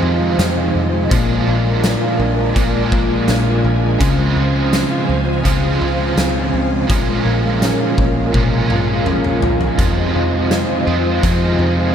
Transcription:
Already playing: F2 C3 D#3 G#3 C4 F4 C5 D#5 G#5
0.02 F2 F4
0.21 G#3
0.39 F2 C4, snare, closed hi-hat, tambourine
0.57 F4
0.75 F2 C4
0.93 G#3
1.10 A#1 A#2 F3 G#3 A#4 D5, kick, closed hi-hat
1.14 D4 F4
1.29 G#3
1.47 A#1 F4
1.65 G#3
1.84 D4, snare, closed hi-hat, tambourine
2.01 F4
2.19 A#1 D4
2.37 G#3
2.54 A#1 A#2 F3 G#3, kick, closed hi-hat
2.59 D4 F4
2.73 G#3
2.92 A#1 F4, kick
3.10 G#3
3.28 A#1 D4, snare, closed hi-hat, tambourine
3.46 F4
3.64 A#1 D4
3.83 G#3
3.99 C#2 C#3 F3 G#3 F4 C5 F5, kick, closed hi-hat
4.03 C4 F4
4.18 G#3
4.36 C#2 F4
4.55 G#3
4.73 C4, snare, closed hi-hat, tambourine
4.91 F4
5.09 C#2 C4
5.27 G#3
5.44 C#2 C#3 F3 G#3, kick, closed hi-hat
5.48 C4 F4
5.63 G#3
5.81 C#2 F4
5.99 G#3
6.17 C#2 C4, snare, closed hi-hat, tambourine
6.36 F4
6.53 C#2 C4
6.72 G#3
6.87 A#1 A#2 F3 G#3 A#4, kick, closed hi-hat
6.91 C#4 F4
7.08 G#3
7.25 A#1 F4
7.45 G#3
7.62 C#4, snare, closed hi-hat, tambourine
7.80 F4
7.98 A#1 C#4, kick
8.17 G#3
8.32 A#1 A#2 F3 G#3, kick, high tom
8.36 C#4 F4
8.52 G#3
8.70 A#1 F4, mid tom
8.88 G#3
9.06 A#1 C#4, mid tom
9.24 F4, mid tom
9.42 A#1 C#4, floor tom
9.60 G#3, floor tom
9.78 F2 C3 D#3 G#3 C4 F4 C5 D#5, kick, closed hi-hat
9.97 G#3
10.15 F2 F4
10.33 G#3
10.51 C4, snare, closed hi-hat, tambourine
10.69 F4
10.87 F2 D#3 G#3 C4 F4
11.05 G#3
11.22 F2 C3 D#3 G#3, kick, closed hi-hat
11.26 C4 F4
11.42 G#3
11.59 F2 F4
11.78 G#3

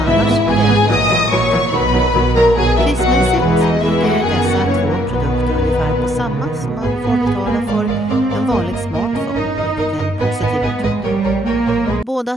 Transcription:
0.06 G#1 G#2 E3 B3 E4 E5
0.28 E3 B3
0.47 G#1 G#2 E3 B3 G#4 G#5
0.68 E3 B3
0.89 A#1 A#2 E3 F#3 D#5 D#6
1.10 E3 F#3
1.32 A#1 A#2 E3 F#3 C#5 C#6
1.52 E3 F#3
1.73 B1 B2 D#3 F#3 B4 B5
1.94 D#3 F#3
2.15 B1 B2 D#3 F#3
2.36 D#3 F#3 A#4 A#5
2.56 B1 B2 D#3 F#3 G#4 G#5
2.76 D#3 F#3 E4 E5
2.98 B1 B2 D#3 F#3 F#4 F#5
3.20 D#3 F#3
3.39 E1 E2 E3 G#3 B3 B4
3.61 D#4 D#5
3.82 E3 G#3 E4 E5
4.03 F#4 F#5
4.24 F#1 F#2 D#3 B3 G#4 G#5
4.45 F#4 F#5
4.67 E3 A#3 C#4 C#5
4.88 A#3 A#4
5.09 B1 B2 D#3 B3 B4
5.54 F#2
5.76 A#2
5.98 B2
6.19 C#3
6.41 D#3
6.62 B2
6.82 G#1 B3 G#4 B4 G#5
7.03 G#1 G#4 B4 G#5
7.25 G#1 G#4 B4 G#5
7.45 G#1 A#3 G#4 B4 G#5
7.67 G#1 G#3 A#4 D5 F5
7.87 G#1 A#4 D5 F5
8.09 G#1 C4 A#4 D5 F5
8.30 G#1 A#4 D5 F5
8.51 G1 A#3 A#4 D#5
8.72 G1 A#4 D#5
8.93 G1 A#3 A#4 D#5
9.14 G1 C#4 A#4 D#5
9.36 G1 D#4 A#4 D#5
9.57 G1 A#4 D#5
9.77 G1 A#4 D#5
9.99 G1 A#4 D#5
10.20 G#1 B3 B4 D#5 G#5
10.41 G#1 B4 D#5 G#5
10.62 G#1 B4 D#5 G#5
10.83 G#1 G#3 B4 D#5 G#5
11.03 A#1 G3 A#4 C#5 G5
11.24 A#1 A#4 C#5 G5
11.46 A#1 A#3 A#4 C#5 G5
11.66 A#1 A#4 C#5 G5
11.86 B1 G#3 G#4 B4 D#5

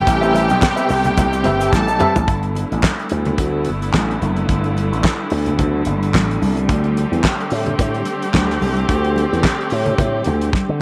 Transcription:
Already playing: C3 G3 A3 B3 G4 G5
0.07 A1 G4, muted clean electric guitar stroke, kick, closed hi-hat, shaker
0.21 C4 G4 B4 E5, closed hi-hat, shaker
0.33 C4 G4 B4 E5, closed hi-hat, muted conga
0.49 B1, muted clean electric guitar stroke, closed hi-hat, shaker
0.61 muted clean electric guitar stroke, kick, snare, clap, high conga, shaker
0.76 C4 G4 B4 E5, closed hi-hat, shaker
0.88 C2, muted clean electric guitar stroke, open hi-hat, shaker
1.04 muted clean electric guitar stroke, closed hi-hat, low conga, shaker
1.17 C2, muted clean electric guitar stroke, kick, closed hi-hat, muted conga, low conga, shaker
1.32 muted clean electric guitar stroke, closed hi-hat, shaker
1.44 G1 C4 G4 B4 E5, closed hi-hat, muted conga, low conga
1.59 C4 G4 B4 E5, closed hi-hat, shaker
1.73 A1 A4 A5, kick, snare, high conga, shaker
1.88 B1, muted clean electric guitar stroke, shaker
1.99 C4 G4 B4 E5, mid tom, high conga, shaker
2.15 A1, muted clean electric guitar stroke, floor tom, shaker
2.28 G1 D3 G3 A3 B3 E4, kick, closed hi-hat
2.43 closed hi-hat
2.55 closed hi-hat, muted conga
2.72 A1, closed hi-hat
2.83 kick, snare, clap, high conga
2.99 closed hi-hat
3.09 D2, closed hi-hat
3.25 closed hi-hat, low conga
3.38 D2, kick, closed hi-hat, muted conga
3.65 G1, closed hi-hat
3.82 closed hi-hat
3.93 A1, kick, snare, clap, high conga
4.11 closed hi-hat
4.22 F#1, closed hi-hat, high conga
4.36 closed hi-hat
4.49 G1, kick, closed hi-hat
4.64 closed hi-hat
4.77 closed hi-hat, muted conga
4.92 A1, closed hi-hat
5.04 kick, snare, clap, high conga
5.30 D2, open hi-hat
5.46 closed hi-hat, low conga
5.59 D2, kick, closed hi-hat, muted conga, low conga
5.85 G1, closed hi-hat, muted conga, low conga
6.03 closed hi-hat
6.14 A1, kick, snare, clap, high conga
6.31 closed hi-hat
6.42 C2, open hi-hat, high conga
6.57 closed hi-hat
6.68 D2 A3 C4 G4, kick, closed hi-hat
6.84 closed hi-hat
6.97 closed hi-hat, muted conga
7.12 E2, closed hi-hat
7.24 kick, snare, clap, high conga
7.41 closed hi-hat
7.50 A2, open hi-hat
7.66 closed hi-hat, low conga
7.79 A2, kick, closed hi-hat, muted conga
7.94 closed hi-hat
8.05 closed hi-hat, muted conga
8.22 closed hi-hat
8.33 D2, kick, snare, clap, high conga
8.51 snare, closed hi-hat
8.61 C2, open hi-hat, high conga
8.77 closed hi-hat
8.89 D2, kick, closed hi-hat
9.04 closed hi-hat
9.16 closed hi-hat, muted conga
9.33 E2, closed hi-hat
9.43 kick, snare, clap, high conga
9.61 closed hi-hat
9.70 A2, open hi-hat
9.86 closed hi-hat, low conga
9.98 A2, kick, closed hi-hat, muted conga, low conga
10.24 D2, closed hi-hat, low conga
10.41 closed hi-hat
10.52 kick, snare, high conga
10.69 D3

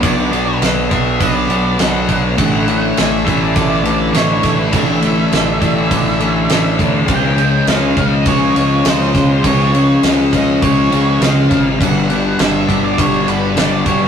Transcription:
Already playing: D4 F#4 B4 F#5
0.01 B1 B2 F#3 B3 D4 D5, kick, ride
0.31 F#3 B3 D4, ride
0.61 B1 B2 F#3 B3 D4, snare, ride
0.90 B1 F#3 B3 D4 E5, kick, ride
1.19 B1 B2 F#3 B3 D4 D5, kick, ride
1.50 B1 F#3 B3 D4, ride
1.78 B1 B2 F#3 B3 D4 F#5, snare, ride
2.08 B1 F#3 B3 D4, kick, ride
2.37 A1 A2 D3 E3 A3 D4 E4 A4 E5 F#5, kick, ride
2.67 E3 A3 D4, ride
2.96 A1 D3 E3 A3 D4 E5, snare, ride
3.26 A1 E3 A3 D4, kick, ride
3.42 D5
3.55 A1 A2 D3 E3 A3 D4, kick, ride
3.83 A1 E3 A3 D4, ride
4.13 A1 A2 D3 E3 A3 D4 C#5, snare, ride
4.43 A1 E3 A3 D4, kick, snare, ride
4.59 B4
4.73 A1 A2 D3 E3 A3 D4 D5 E5, kick, ride
5.02 E3 A3 D4, ride
5.32 A1 D3 E3 A3 D4, snare, ride
5.61 A1 E3 A3 D4, kick, ride
5.90 A1 A2 D3 E3 A3 D4, kick, ride
6.20 A1 E3 A3 D4, ride
6.49 A1 A2 D3 E3 A3 D4, snare, ride
6.79 D2 E3 A3 D4, kick, ride
7.07 C#2 C#3 F3 G#3 C#4 F4 G#4 D#5 G5, kick, ride
7.38 F3 G#3 C#4, ride
7.67 C#2 C#3 F3 G#3 C#4 F5, snare, ride
7.97 C#2 F3 G#3 C#4, kick, ride
8.14 D#5
8.26 C#2 C#3 F3 G#3 C#4 C#5, kick, ride
8.55 C#2 G#3 C#4, ride
8.60 F3
8.85 C#2 C#3 F3 G#3 C5, snare, ride
8.89 C#4
9.14 C#2 F3 G#3 C#4, kick, snare, ride
9.44 C#2 C#3 F3 G#3 C#4 C#5, kick, ride
9.74 F3 G#3 C#4, ride
10.03 C#2 C#3 F3 G#3 C#4, snare, ride
10.33 C#2 F3 G#3 C#4 D#5, kick, ride
10.62 C#2 C#3 F3 G#3 C#4 C#5, kick, ride
10.92 C#2 G#3 C#4, ride
10.96 F3
11.20 C#2 C#3 F3 G#3 F5, snare, ride
11.25 C#4
11.51 G#1 F3 G#3 C#4, kick, ride
11.80 G1 G2 D3 G3 B3 D4 F#4 G4 D5 F#5, kick, ride
12.10 D3 G3 B3 D4, ride
12.39 G1 D3 G3 B3 D4, snare, ride
12.43 E5
12.69 G1 D3 G3 B3 D4, kick, ride
12.84 D5
12.98 G1 G2 D3 G3 B3 D4 C#5, kick, ride
13.27 G1 D3 G3 B3 D4 B4, ride
13.55 G1 G2 D3 G3 B3 D4 D5, snare, ride
13.85 G1 D3 G3 B3 D4 C#5, kick, ride
13.89 G3

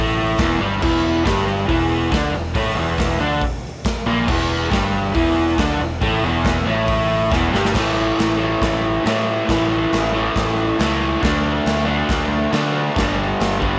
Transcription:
Already playing: A1 A2 A3
0.38 E1 E2 E3, kick, snare, open hi-hat
0.61 G1 G2 G3
0.82 E1 E2 E3, kick, crash
1.24 G1 G2 G3, kick, snare, open hi-hat
1.66 E1 E2 E3, kick, open hi-hat
2.11 D2 D3 D4, kick, snare, open hi-hat
2.32 E1 E2
2.54 A1 A2 A3, kick, open hi-hat
2.75 E1 E2 E3
2.98 kick, snare, open hi-hat
3.19 D2 D3 D4
3.42 kick, open hi-hat
3.84 kick, snare, open hi-hat
4.06 A#1 A#2 A#3
4.27 E1 E2 E3, kick, crash
4.70 G1 G2 G3, kick, snare, open hi-hat
5.14 E1 E2 E3, kick, open hi-hat
5.58 D2 D3 D4, kick, snare, open hi-hat
5.80 E1 E2
6.01 A1 A2 A3, kick, open hi-hat
6.23 E1 E2 E3
6.44 kick, snare, open hi-hat
6.66 A1 A2 A3
6.87 kick, open hi-hat
7.31 E1 E2 E3, kick, snare
7.52 G1 G2 G3, snare
7.65 snare
7.73 A1 A2 E3, kick, snare, crash
7.78 A3
8.19 A1, snare, crash
8.37 E3 A3
8.42 A2
8.61 A1, kick, snare, crash
9.03 A2 E3, snare, crash
9.08 A3
9.46 A1 A2 E3, kick, snare, crash
9.51 A3
9.93 A1, snare, crash
10.13 E3 A3
10.18 A2
10.36 A1, kick, snare, crash
10.78 C#2 A2 E3, snare, crash
10.83 A3
11.21 D2 D3 A3, kick, snare, crash
11.26 D4
11.65 D2, snare, crash
11.85 A3 D4
11.91 D3
12.09 D2, kick, snare, crash
12.51 D3 A3, snare, crash
12.56 D4
12.94 G1 G2 D3, kick, crash
12.98 G3, snare
13.40 G1, snare, crash
13.59 D3 G3, kick
13.64 G2

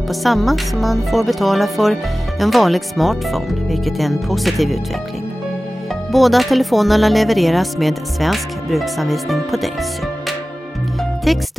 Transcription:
Already playing: E3 G3 B3 D4 F#4 G4 D5 D#5 F#5
0.35 F#1
0.59 clap
1.06 E5
1.55 D5
2.04 E1 E5
2.28 E2 D5
2.52 D5, clap
3.01 F1 E3 B3 F#4 G4 B4
3.24 E5
3.49 F#1 C#3 F#3 A3 E4 G#4 A4 G#5
4.22 G#1
4.46 clap
4.94 D#5
5.42 C#5
5.90 F#1 D#5
6.14 F#2 C#5
6.39 D5, clap
6.87 D2 D3 C4 D4 F4 D5
7.11 F5
8.09 D2
8.33 clap
8.81 E5
9.29 D5
9.77 E2 E5
10.02 D3 D5
10.26 D5, clap
10.75 B1
10.99 F5
11.22 C2 C3 A#3 C4 D#4 A#4 C5

